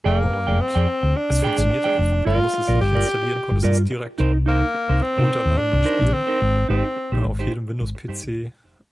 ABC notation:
X:1
M:4/4
L:1/16
Q:1/4=108
K:Fdor
V:1 name="Clean electric guitar"
[Adg] z2 [Adg] z [Adg] z4 [Adg] z2 [Adg] z2 | [FBd] z2 [FBd] z [FBd] z4 [FBd] z3 [EBc] z | [EBc] z2 [EBc] z [EBc] z4 [EBc] z2 [EBc] z2 | [EGc] z2 [EGc] z [EGc] z4 [EGc] z3 [EGc] z |]
V:2 name="Tenor saxophone"
B,4 C4 D8 | F4 G6 z6 | B,4 C4 D4 C4 | C4 z12 |]
V:3 name="Fingered electric bass" clef=bass
F,,,2 z F,,, z F,, z D,, z C,, z A,,, z2 F,,,2 | G,,, z2 B,,, G,,,2 z3 G,,, G,,2 z2 C,,2- | C,,2 z C,, z C, z E,, z C,, z B,,, z2 A,,,2 | A,,, z2 B,,, A,,,2 z2 A,,, z G,, C,, E,, z F,,, G,,, |]